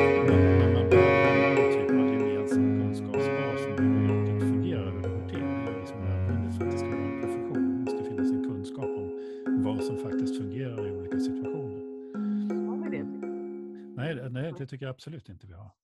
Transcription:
0, 0, Header, 1, 5, 480
1, 0, Start_track
1, 0, Key_signature, -5, "major"
1, 0, Tempo, 634249
1, 1426, Time_signature, 9, 3, 24, 8
1, 7656, Tempo, 674916
1, 9096, Tempo, 728155
1, 10526, End_track
2, 0, Start_track
2, 0, Title_t, "Vibraphone"
2, 0, Program_c, 0, 11
2, 0, Note_on_c, 0, 70, 88
2, 1154, Note_off_c, 0, 70, 0
2, 10526, End_track
3, 0, Start_track
3, 0, Title_t, "Kalimba"
3, 0, Program_c, 1, 108
3, 0, Note_on_c, 1, 68, 88
3, 177, Note_off_c, 1, 68, 0
3, 213, Note_on_c, 1, 61, 99
3, 622, Note_off_c, 1, 61, 0
3, 693, Note_on_c, 1, 66, 105
3, 901, Note_off_c, 1, 66, 0
3, 944, Note_on_c, 1, 61, 80
3, 1149, Note_off_c, 1, 61, 0
3, 1187, Note_on_c, 1, 68, 99
3, 1390, Note_off_c, 1, 68, 0
3, 1429, Note_on_c, 1, 60, 79
3, 1631, Note_off_c, 1, 60, 0
3, 1665, Note_on_c, 1, 68, 61
3, 1867, Note_off_c, 1, 68, 0
3, 1902, Note_on_c, 1, 60, 75
3, 2306, Note_off_c, 1, 60, 0
3, 2376, Note_on_c, 1, 68, 74
3, 2782, Note_off_c, 1, 68, 0
3, 2858, Note_on_c, 1, 60, 79
3, 3059, Note_off_c, 1, 60, 0
3, 3096, Note_on_c, 1, 68, 60
3, 3298, Note_off_c, 1, 68, 0
3, 3338, Note_on_c, 1, 60, 61
3, 3741, Note_off_c, 1, 60, 0
3, 3814, Note_on_c, 1, 70, 65
3, 4014, Note_off_c, 1, 70, 0
3, 4047, Note_on_c, 1, 61, 65
3, 4249, Note_off_c, 1, 61, 0
3, 4289, Note_on_c, 1, 70, 61
3, 4691, Note_off_c, 1, 70, 0
3, 4761, Note_on_c, 1, 58, 61
3, 4962, Note_off_c, 1, 58, 0
3, 4999, Note_on_c, 1, 65, 71
3, 5201, Note_off_c, 1, 65, 0
3, 5239, Note_on_c, 1, 61, 57
3, 5440, Note_off_c, 1, 61, 0
3, 5470, Note_on_c, 1, 65, 59
3, 5676, Note_off_c, 1, 65, 0
3, 5712, Note_on_c, 1, 60, 70
3, 5917, Note_off_c, 1, 60, 0
3, 5954, Note_on_c, 1, 68, 62
3, 6159, Note_off_c, 1, 68, 0
3, 6192, Note_on_c, 1, 60, 63
3, 6602, Note_off_c, 1, 60, 0
3, 6678, Note_on_c, 1, 68, 56
3, 7088, Note_off_c, 1, 68, 0
3, 7161, Note_on_c, 1, 60, 67
3, 7368, Note_off_c, 1, 60, 0
3, 7410, Note_on_c, 1, 68, 56
3, 7617, Note_off_c, 1, 68, 0
3, 7656, Note_on_c, 1, 60, 54
3, 8051, Note_off_c, 1, 60, 0
3, 8127, Note_on_c, 1, 68, 54
3, 8326, Note_off_c, 1, 68, 0
3, 8367, Note_on_c, 1, 60, 60
3, 8567, Note_off_c, 1, 60, 0
3, 8602, Note_on_c, 1, 68, 45
3, 9019, Note_off_c, 1, 68, 0
3, 9098, Note_on_c, 1, 56, 49
3, 9295, Note_off_c, 1, 56, 0
3, 9333, Note_on_c, 1, 65, 62
3, 9533, Note_off_c, 1, 65, 0
3, 9570, Note_on_c, 1, 61, 49
3, 9773, Note_off_c, 1, 61, 0
3, 9811, Note_on_c, 1, 65, 51
3, 10014, Note_off_c, 1, 65, 0
3, 10526, End_track
4, 0, Start_track
4, 0, Title_t, "Cello"
4, 0, Program_c, 2, 42
4, 0, Note_on_c, 2, 49, 124
4, 122, Note_off_c, 2, 49, 0
4, 213, Note_on_c, 2, 42, 123
4, 600, Note_off_c, 2, 42, 0
4, 698, Note_on_c, 2, 49, 122
4, 1282, Note_off_c, 2, 49, 0
4, 1431, Note_on_c, 2, 49, 73
4, 1812, Note_off_c, 2, 49, 0
4, 1905, Note_on_c, 2, 44, 72
4, 2287, Note_off_c, 2, 44, 0
4, 2383, Note_on_c, 2, 49, 90
4, 2764, Note_off_c, 2, 49, 0
4, 2857, Note_on_c, 2, 44, 82
4, 3431, Note_off_c, 2, 44, 0
4, 3575, Note_on_c, 2, 42, 72
4, 3956, Note_off_c, 2, 42, 0
4, 4052, Note_on_c, 2, 49, 70
4, 4432, Note_off_c, 2, 49, 0
4, 4526, Note_on_c, 2, 42, 84
4, 4906, Note_off_c, 2, 42, 0
4, 5002, Note_on_c, 2, 49, 72
4, 5575, Note_off_c, 2, 49, 0
4, 10526, End_track
5, 0, Start_track
5, 0, Title_t, "Frame drum"
5, 213, Note_on_c, 9, 64, 22
5, 289, Note_off_c, 9, 64, 0
5, 452, Note_on_c, 9, 64, 56
5, 528, Note_off_c, 9, 64, 0
5, 1188, Note_on_c, 9, 64, 23
5, 1264, Note_off_c, 9, 64, 0
5, 10526, End_track
0, 0, End_of_file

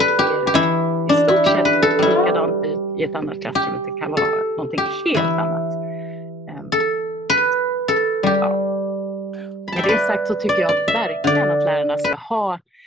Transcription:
0, 0, Header, 1, 2, 480
1, 0, Start_track
1, 0, Tempo, 737101
1, 356, Time_signature, 2, 2, 24, 8
1, 1800, Tempo, 796813
1, 3240, Tempo, 772201
1, 5160, Tempo, 809717
1, 6600, Tempo, 777202
1, 7500, End_track
2, 0, Start_track
2, 0, Title_t, "Guzheng"
2, 0, Program_c, 0, 107
2, 0, Note_on_c, 0, 57, 40
2, 0, Note_on_c, 0, 59, 39
2, 0, Note_on_c, 0, 62, 45
2, 0, Note_on_c, 0, 64, 50
2, 0, Note_on_c, 0, 67, 78
2, 0, Note_on_c, 0, 69, 70
2, 0, Note_on_c, 0, 74, 95
2, 0, Note_on_c, 0, 76, 82
2, 1, Note_on_c, 0, 71, 86
2, 120, Note_off_c, 0, 67, 0
2, 123, Note_on_c, 0, 67, 79
2, 304, Note_off_c, 0, 67, 0
2, 306, Note_off_c, 0, 76, 0
2, 307, Note_on_c, 0, 67, 61
2, 351, Note_on_c, 0, 52, 55
2, 356, Note_off_c, 0, 64, 0
2, 358, Note_on_c, 0, 64, 90
2, 513, Note_off_c, 0, 62, 0
2, 623, Note_off_c, 0, 74, 0
2, 688, Note_off_c, 0, 59, 0
2, 712, Note_on_c, 0, 62, 69
2, 818, Note_off_c, 0, 57, 0
2, 833, Note_off_c, 0, 64, 0
2, 836, Note_on_c, 0, 64, 62
2, 950, Note_off_c, 0, 67, 0
2, 952, Note_on_c, 0, 67, 69
2, 1073, Note_off_c, 0, 71, 0
2, 1075, Note_on_c, 0, 71, 79
2, 1186, Note_off_c, 0, 69, 0
2, 1188, Note_on_c, 0, 69, 80
2, 1294, Note_on_c, 0, 55, 46
2, 1316, Note_off_c, 0, 67, 0
2, 1319, Note_off_c, 0, 64, 0
2, 1319, Note_on_c, 0, 64, 78
2, 1469, Note_off_c, 0, 64, 0
2, 1469, Note_on_c, 0, 67, 78
2, 1798, Note_off_c, 0, 52, 0
2, 2272, Note_off_c, 0, 67, 0
2, 2275, Note_on_c, 0, 67, 65
2, 2361, Note_off_c, 0, 71, 0
2, 2478, Note_off_c, 0, 62, 0
2, 2555, Note_off_c, 0, 69, 0
2, 2646, Note_on_c, 0, 69, 58
2, 2760, Note_off_c, 0, 55, 0
2, 3010, Note_off_c, 0, 67, 0
2, 3013, Note_on_c, 0, 67, 55
2, 3234, Note_on_c, 0, 52, 39
2, 3246, Note_on_c, 0, 64, 50
2, 3991, Note_off_c, 0, 69, 0
2, 4214, Note_on_c, 0, 69, 67
2, 4469, Note_off_c, 0, 67, 0
2, 4571, Note_on_c, 0, 71, 81
2, 4678, Note_off_c, 0, 52, 0
2, 4866, Note_off_c, 0, 64, 0
2, 4934, Note_off_c, 0, 69, 0
2, 4936, Note_on_c, 0, 69, 64
2, 5153, Note_on_c, 0, 55, 42
2, 5173, Note_on_c, 0, 67, 55
2, 5810, Note_off_c, 0, 71, 0
2, 6010, Note_on_c, 0, 83, 26
2, 6038, Note_on_c, 0, 81, 29
2, 6060, Note_on_c, 0, 79, 31
2, 6074, Note_on_c, 0, 76, 33
2, 6104, Note_on_c, 0, 74, 37
2, 6134, Note_on_c, 0, 71, 59
2, 6247, Note_off_c, 0, 69, 0
2, 6489, Note_off_c, 0, 74, 0
2, 6492, Note_on_c, 0, 74, 58
2, 6568, Note_off_c, 0, 67, 0
2, 6598, Note_off_c, 0, 55, 0
2, 6607, Note_off_c, 0, 74, 0
2, 6610, Note_on_c, 0, 74, 58
2, 6724, Note_off_c, 0, 76, 0
2, 6727, Note_on_c, 0, 76, 65
2, 6818, Note_off_c, 0, 83, 0
2, 6908, Note_off_c, 0, 81, 0
2, 6950, Note_on_c, 0, 50, 39
2, 6967, Note_off_c, 0, 74, 0
2, 6970, Note_on_c, 0, 74, 72
2, 6997, Note_off_c, 0, 79, 0
2, 7376, Note_off_c, 0, 71, 0
2, 7447, Note_on_c, 0, 71, 61
2, 7500, Note_off_c, 0, 50, 0
2, 7500, Note_off_c, 0, 71, 0
2, 7500, Note_off_c, 0, 74, 0
2, 7500, Note_off_c, 0, 76, 0
2, 7500, End_track
0, 0, End_of_file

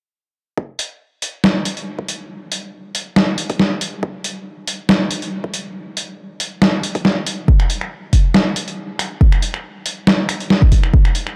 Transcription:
0, 0, Header, 1, 2, 480
1, 0, Start_track
1, 0, Tempo, 431655
1, 641, Time_signature, 4, 2, 24, 8
1, 12625, End_track
2, 0, Start_track
2, 0, Title_t, "Drums"
2, 640, Note_on_c, 9, 36, 104
2, 751, Note_off_c, 9, 36, 0
2, 878, Note_on_c, 9, 42, 74
2, 989, Note_off_c, 9, 42, 0
2, 1359, Note_on_c, 9, 42, 75
2, 1470, Note_off_c, 9, 42, 0
2, 1599, Note_on_c, 9, 38, 110
2, 1710, Note_off_c, 9, 38, 0
2, 1839, Note_on_c, 9, 42, 74
2, 1950, Note_off_c, 9, 42, 0
2, 1967, Note_on_c, 9, 42, 34
2, 2079, Note_off_c, 9, 42, 0
2, 2209, Note_on_c, 9, 36, 57
2, 2318, Note_on_c, 9, 42, 75
2, 2320, Note_off_c, 9, 36, 0
2, 2429, Note_off_c, 9, 42, 0
2, 2798, Note_on_c, 9, 42, 77
2, 2909, Note_off_c, 9, 42, 0
2, 3278, Note_on_c, 9, 42, 77
2, 3389, Note_off_c, 9, 42, 0
2, 3517, Note_on_c, 9, 38, 113
2, 3629, Note_off_c, 9, 38, 0
2, 3756, Note_on_c, 9, 42, 75
2, 3868, Note_off_c, 9, 42, 0
2, 3887, Note_on_c, 9, 42, 35
2, 3889, Note_on_c, 9, 36, 98
2, 3998, Note_off_c, 9, 42, 0
2, 3998, Note_on_c, 9, 38, 59
2, 4000, Note_off_c, 9, 36, 0
2, 4109, Note_off_c, 9, 38, 0
2, 4238, Note_on_c, 9, 42, 75
2, 4350, Note_off_c, 9, 42, 0
2, 4480, Note_on_c, 9, 36, 114
2, 4591, Note_off_c, 9, 36, 0
2, 4719, Note_on_c, 9, 42, 75
2, 4830, Note_off_c, 9, 42, 0
2, 5198, Note_on_c, 9, 42, 76
2, 5310, Note_off_c, 9, 42, 0
2, 5437, Note_on_c, 9, 38, 119
2, 5548, Note_off_c, 9, 38, 0
2, 5678, Note_on_c, 9, 42, 74
2, 5789, Note_off_c, 9, 42, 0
2, 5807, Note_on_c, 9, 42, 35
2, 5918, Note_off_c, 9, 42, 0
2, 6049, Note_on_c, 9, 36, 60
2, 6156, Note_on_c, 9, 42, 73
2, 6160, Note_off_c, 9, 36, 0
2, 6267, Note_off_c, 9, 42, 0
2, 6637, Note_on_c, 9, 42, 74
2, 6748, Note_off_c, 9, 42, 0
2, 7117, Note_on_c, 9, 42, 75
2, 7228, Note_off_c, 9, 42, 0
2, 7358, Note_on_c, 9, 38, 116
2, 7469, Note_off_c, 9, 38, 0
2, 7600, Note_on_c, 9, 42, 72
2, 7711, Note_off_c, 9, 42, 0
2, 7729, Note_on_c, 9, 36, 104
2, 7729, Note_on_c, 9, 42, 34
2, 7838, Note_on_c, 9, 38, 59
2, 7840, Note_off_c, 9, 36, 0
2, 7840, Note_off_c, 9, 42, 0
2, 7950, Note_off_c, 9, 38, 0
2, 8079, Note_on_c, 9, 42, 73
2, 8190, Note_off_c, 9, 42, 0
2, 8320, Note_on_c, 9, 36, 117
2, 8431, Note_off_c, 9, 36, 0
2, 8448, Note_on_c, 9, 26, 78
2, 8560, Note_off_c, 9, 26, 0
2, 8560, Note_on_c, 9, 42, 78
2, 8671, Note_off_c, 9, 42, 0
2, 8689, Note_on_c, 9, 26, 49
2, 8800, Note_off_c, 9, 26, 0
2, 9039, Note_on_c, 9, 42, 78
2, 9040, Note_on_c, 9, 36, 57
2, 9150, Note_off_c, 9, 42, 0
2, 9151, Note_off_c, 9, 36, 0
2, 9279, Note_on_c, 9, 38, 117
2, 9390, Note_off_c, 9, 38, 0
2, 9519, Note_on_c, 9, 42, 79
2, 9631, Note_off_c, 9, 42, 0
2, 9649, Note_on_c, 9, 42, 37
2, 9760, Note_off_c, 9, 42, 0
2, 10000, Note_on_c, 9, 26, 76
2, 10000, Note_on_c, 9, 42, 76
2, 10111, Note_off_c, 9, 26, 0
2, 10111, Note_off_c, 9, 42, 0
2, 10241, Note_on_c, 9, 36, 119
2, 10352, Note_off_c, 9, 36, 0
2, 10368, Note_on_c, 9, 26, 75
2, 10479, Note_off_c, 9, 26, 0
2, 10479, Note_on_c, 9, 42, 81
2, 10591, Note_off_c, 9, 42, 0
2, 10608, Note_on_c, 9, 26, 50
2, 10720, Note_off_c, 9, 26, 0
2, 10960, Note_on_c, 9, 42, 81
2, 11072, Note_off_c, 9, 42, 0
2, 11199, Note_on_c, 9, 38, 117
2, 11311, Note_off_c, 9, 38, 0
2, 11440, Note_on_c, 9, 26, 61
2, 11440, Note_on_c, 9, 42, 79
2, 11552, Note_off_c, 9, 26, 0
2, 11552, Note_off_c, 9, 42, 0
2, 11569, Note_on_c, 9, 42, 37
2, 11680, Note_on_c, 9, 38, 61
2, 11681, Note_off_c, 9, 42, 0
2, 11791, Note_off_c, 9, 38, 0
2, 11810, Note_on_c, 9, 36, 107
2, 11918, Note_on_c, 9, 42, 79
2, 11921, Note_off_c, 9, 36, 0
2, 11921, Note_on_c, 9, 36, 61
2, 12029, Note_off_c, 9, 42, 0
2, 12032, Note_off_c, 9, 36, 0
2, 12048, Note_on_c, 9, 26, 48
2, 12160, Note_off_c, 9, 26, 0
2, 12161, Note_on_c, 9, 36, 120
2, 12272, Note_off_c, 9, 36, 0
2, 12288, Note_on_c, 9, 26, 73
2, 12398, Note_on_c, 9, 42, 79
2, 12400, Note_off_c, 9, 26, 0
2, 12509, Note_off_c, 9, 42, 0
2, 12528, Note_on_c, 9, 26, 49
2, 12625, Note_off_c, 9, 26, 0
2, 12625, End_track
0, 0, End_of_file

